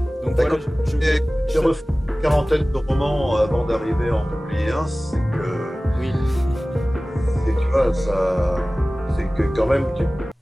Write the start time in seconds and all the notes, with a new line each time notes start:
0.06 C5, closed hi-hat
0.26 C2 A#4, kick, open hi-hat
0.47 snare, clap, closed hi-hat
0.57 A4
0.67 C2, kick, closed hi-hat
0.78 A#4
0.87 C2 A4, kick, closed hi-hat
1.07 A#4, open hi-hat
1.28 F1 C5, closed hi-hat
1.48 A#4, closed hi-hat
1.59 D#1, closed hi-hat
1.69 closed hi-hat
1.88 F1, kick, closed hi-hat
2.09 A4, snare, clap, closed hi-hat
2.29 A1 G4, kick, closed hi-hat
2.49 A4, closed hi-hat
2.60 F1, kick
2.70 closed hi-hat
2.90 G1 G2 G4, kick, closed hi-hat
3.10 D3 F4, closed hi-hat
3.17 G2, closed hi-hat
3.24 closed hi-hat
3.30 F3 C5, closed hi-hat
3.36 G1
3.51 G1 G3 A#4, kick, open hi-hat
3.71 A#3, snare, clap, closed hi-hat
3.82 A4
3.91 G1 G3, kick, closed hi-hat
4.03 A#4
4.11 G1 F3 A4, kick, closed hi-hat
4.32 D3 A#4, open hi-hat
4.52 D2 D3 C5, closed hi-hat
4.72 F3 A#4, closed hi-hat
4.79 closed hi-hat
4.86 closed hi-hat
4.93 closed hi-hat
5.13 A2 C4, kick, closed hi-hat
5.33 F3 D4 A4, snare, clap, closed hi-hat
5.44 A2
5.53 C4 G4, closed hi-hat
5.74 A3 A4, closed hi-hat
5.85 D2, kick
5.94 F3, open hi-hat
6.05 A2
6.14 C2 C3 G4, kick, closed hi-hat
6.35 D#3 F4, closed hi-hat
6.41 closed hi-hat
6.48 closed hi-hat
6.55 G3 C5, closed hi-hat
6.75 C2 A#3 A#4, kick, open hi-hat
6.95 C4, snare, clap, closed hi-hat
7.06 A4
7.15 C2 A#3, kick, closed hi-hat
7.27 A#4
7.36 C2 G3 A4, kick, closed hi-hat
7.56 D#3 A#4, open hi-hat
7.76 F1 F2 C5, closed hi-hat
7.97 D#3 A#4, closed hi-hat
8.07 D#1, closed hi-hat
8.17 F3, closed hi-hat
8.37 F1 A3, kick, closed hi-hat
8.57 C4 A4, snare, clap, closed hi-hat
8.77 A1 A3 G4, kick, closed hi-hat
8.98 F3 A4, closed hi-hat
9.09 F1, kick
9.18 D#3, closed hi-hat
9.39 G1 G2 G4, kick, closed hi-hat
9.59 D3 F4, closed hi-hat
9.66 G2, closed hi-hat
9.72 closed hi-hat
9.79 F3 C5, closed hi-hat
9.85 G1
9.99 G1 G3 A#4, kick, open hi-hat
10.20 A#3, snare, clap, closed hi-hat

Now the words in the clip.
donc voilà, je. J'ai refait une quarantaine de romans avant d'arriver à en publier un, c'est que. Oui. c'est, tu vois, ça. C'est que quand même, tu,